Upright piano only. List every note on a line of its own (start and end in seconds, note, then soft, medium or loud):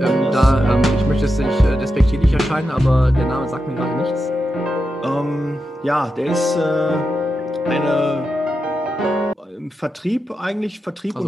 0.00 0.03 G#3 medium
0.00 0.61 G#3 medium
0.00 0.04 F#4 medium
0.00 0.06 A#4 medium
0.00 0.08 C#5 loud
0.04 0.62 F#4 medium
0.04 0.62 A#4 medium
0.04 0.63 C#5 loud
0.63 1.36 G#3 medium
0.63 1.37 F#4 medium
0.63 1.38 A#4 medium
0.68 1.39 C#5 medium
1.42 2.87 G#3 medium
1.42 2.87 F#4 medium
1.42 2.88 A#4 medium
1.47 2.89 C#5 medium
3.15 3.72 F3 medium
3.15 3.73 D#4 medium
3.15 3.74 G4 medium
3.20 3.75 A#4 medium
3.76 4.49 F3 medium
3.76 4.50 D#4 medium
3.76 4.51 G4 medium
3.82 4.52 A#4 medium
4.54 5.98 F3 medium
4.54 5.99 D#4 medium
4.54 6.00 G4 medium
4.59 4.61 A#4 medium
4.66 6.04 C5 medium
6.27 6.84 F3 medium
6.27 6.85 D#4 medium
6.27 6.86 G4 medium
6.32 6.87 C5 medium
6.88 7.60 F3 medium
6.88 7.61 D#4 medium
6.88 7.62 G4 medium
6.93 7.63 A#4 medium
7.65 9.00 F3 medium
7.65 9.01 D#4 medium
7.65 8.24 G4 medium
7.71 8.24 A#4 medium
8.24 8.45 D#5 medium
8.47 8.61 F5 medium
8.47 8.62 A#5 medium
8.63 8.84 A#4 medium
8.63 8.84 G5 medium
8.86 9.23 G4 soft
8.86 9.22 D#5 medium
8.86 9.00 G5 medium
8.99 9.33 G#3 medium
8.99 9.33 F#4 medium
8.99 9.33 A#4 medium
8.99 9.33 A#5 medium
9.04 9.33 C#5 loud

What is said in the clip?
Ähm, das, da, äh, ähm, ich möchte jetzt nicht äh, despektierlich erscheinen, aber der Name sagt mir gerade nichts. Ähm, ja, der ist eine im Vertrieb eigentlich, Vertrieb Also.